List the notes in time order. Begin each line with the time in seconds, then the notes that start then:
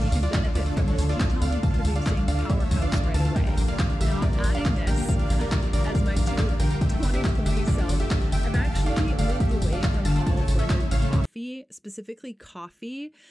Already playing: D5 F5, sub drop
0.01 A3, closed hi-hat
0.12 D2 D3, open hi-hat, tambourine
0.23 D3 A3 D4 F4 A4 D5, closed hi-hat, tambourine
0.34 D3, kick, clap, closed hi-hat, tambourine
0.44 D3 A3 F4 A4, closed hi-hat
0.55 D2 D3 A3 F4 A4 D5, open hi-hat, tambourine
0.66 D3 A3 F4 A4, closed hi-hat, tambourine
0.77 D3 A4 C#5, kick, clap, closed hi-hat, tambourine
0.88 D4, closed hi-hat, tambourine
0.98 D2 D3 A3 F4 A4, open hi-hat, tambourine
1.09 F4 D5, closed hi-hat, tambourine
1.20 D3, kick, clap, closed hi-hat, tambourine
1.31 D3 A3 F4 A4, closed hi-hat
1.41 D2 D3 D5 F5, open hi-hat, tambourine
1.52 D3 A3 D4 F4 A4, closed hi-hat, tambourine
1.63 D3 A3 F4 A4 F5 A5, kick, closed hi-hat, tambourine
1.74 F4, closed hi-hat
1.85 D2 D3, open hi-hat, tambourine
1.95 D3 A3 F4 A4 D5 F5, closed hi-hat, tambourine
2.06 D3, kick, clap, closed hi-hat, tambourine
2.17 D3 A3 D4 F4 A4, closed hi-hat
2.28 D2 D3 A3 F4 A4 D5 F5, open hi-hat, tambourine
2.39 D3 A3 F4 A4, closed hi-hat, tambourine
2.50 D3 C#5 E5, kick, closed hi-hat, tambourine
2.60 A3, closed hi-hat, tambourine
2.71 D2 D3 A3 F4 A4, kick, open hi-hat, tambourine
2.82 D4 D5 F5, closed hi-hat, tambourine
2.93 D3, kick, clap, closed hi-hat, tambourine
3.04 D3 A3 F4 A4, closed hi-hat
3.14 D2 D3 F5 A5, open hi-hat, tambourine
3.25 D3 A3 F4 A4, closed hi-hat, tambourine
3.36 D3 G3 F4 A#4 G5, kick, closed hi-hat, tambourine
3.47 G3, closed hi-hat
3.57 A#1 D3, open hi-hat, tambourine
3.68 D3 G3 A#3 F4 A#4 D5 F5, closed hi-hat, tambourine
3.79 D3, kick, clap, closed hi-hat, tambourine
3.90 D3 G3 D4 F4 A#4, closed hi-hat
4.01 A#1 D3 G3 F4 G4 A#4 E5, open hi-hat, tambourine
4.11 D3 G3 F4 A#4, closed hi-hat, tambourine
4.22 D3 A#4 D5, kick, clap, closed hi-hat, tambourine
4.33 A#3, closed hi-hat, tambourine
4.44 A#1 D3 G3 F4 A#4, open hi-hat, tambourine
4.55 D4 D5 F5, closed hi-hat, tambourine
4.65 D3, kick, clap, closed hi-hat, tambourine
4.76 D3 G3 F4 A#4, closed hi-hat
4.87 A#1 D3 A#4 G5, open hi-hat, tambourine
4.98 D3 G3 A#3 F4 A#4, closed hi-hat, tambourine
5.08 D3 G3 F4 A#4 D5 F5, kick, closed hi-hat, tambourine
5.19 D4, closed hi-hat
5.30 A#1 D3, open hi-hat, tambourine
5.41 D3 G3 F4 A#4 D5, closed hi-hat, tambourine
5.52 D3, kick, clap, closed hi-hat, tambourine
5.63 D3 G3 A#3 F4 A#4, closed hi-hat, tambourine
5.73 A#1 D3 G3 F4 A#4 D5, open hi-hat, tambourine
5.84 D3 G3 D4 F4 A#4, closed hi-hat, tambourine
5.95 D3 D5 F5, kick, closed hi-hat, tambourine
6.06 G3, closed hi-hat, tambourine
6.16 A#1 D3 G3 F4 A#4, kick, open hi-hat, tambourine
6.27 A#3 D5 F5, closed hi-hat, tambourine
6.38 D3, kick, clap, closed hi-hat, tambourine
6.49 D3 G3 D4 F4 A#4, closed hi-hat
6.60 A#1 D3 A#4 G5, open hi-hat, tambourine
6.70 D3 G3 F4 A#4, closed hi-hat, tambourine
6.81 D3 A3 G4 A4 E5 G5, kick, closed hi-hat, tambourine
6.92 A3, closed hi-hat
7.03 G1 D3, open hi-hat, tambourine
7.14 D3 A3 D4 G4 A4 E5, closed hi-hat, tambourine
7.24 D3, kick, clap, closed hi-hat, tambourine
7.35 D3 A3 G4 A4, closed hi-hat
7.46 G1 D3 A3 G4 A4 E5, open hi-hat, tambourine
7.57 D3 A3 G4 A4, closed hi-hat, tambourine
7.68 D3 F4 D5, kick, clap, closed hi-hat, tambourine
7.78 D4, closed hi-hat, tambourine
7.89 G1 D3 A3 G4 A4, open hi-hat, tambourine
8.00 G4 E5, closed hi-hat, tambourine
8.11 D3, kick, clap, closed hi-hat, tambourine
8.21 D3 A3 G4 A4, closed hi-hat
8.32 G1 D3 E5 G5, open hi-hat, tambourine
8.43 D3 A3 D4 G4 A4, closed hi-hat, tambourine
8.54 D3 A3 G4 A4 F5 A5, kick, closed hi-hat, tambourine
8.65 G4, closed hi-hat
8.75 G1 D3, open hi-hat, tambourine
8.86 D3 A3 G4 A4 D5 F5, closed hi-hat, tambourine
8.97 D3, kick, clap, closed hi-hat, tambourine
9.08 D3 A3 D4 G4 A4, closed hi-hat
9.19 G1 D3 A3 G4 A4 D5 F5, open hi-hat, tambourine
9.29 D3 A3 G4 A4, closed hi-hat, tambourine
9.40 D3 G4 E5, kick, closed hi-hat, tambourine
9.51 A3, closed hi-hat, tambourine
9.62 G1 D3 A3 G4 A4, kick, open hi-hat, tambourine
9.73 D4 D5 F5, closed hi-hat, tambourine
9.83 D3, kick, clap, closed hi-hat, tambourine
9.94 D3 A3 G4 A4, closed hi-hat
10.05 G1 D3 F5 A5, open hi-hat, tambourine
10.16 D3 A3 G4 A4, closed hi-hat, tambourine
10.26 C#3 A3 E4 A4 C#5 A5, kick, closed hi-hat, tambourine
10.37 A3, closed hi-hat
10.48 A1 C#3, open hi-hat, tambourine
10.59 C#3 A3 C#4 E4 A4 C#5 E5, closed hi-hat, tambourine
10.70 C#3, kick, clap, closed hi-hat, tambourine
10.80 C#3 A3 E4 A4, closed hi-hat
10.91 A1 C#3 A3 E4 A4 C#5 F5, open hi-hat, tambourine
11.02 C#3 A3 E4 A4, closed hi-hat, tambourine
11.13 C#3 C#5 E5, kick, clap, closed hi-hat, tambourine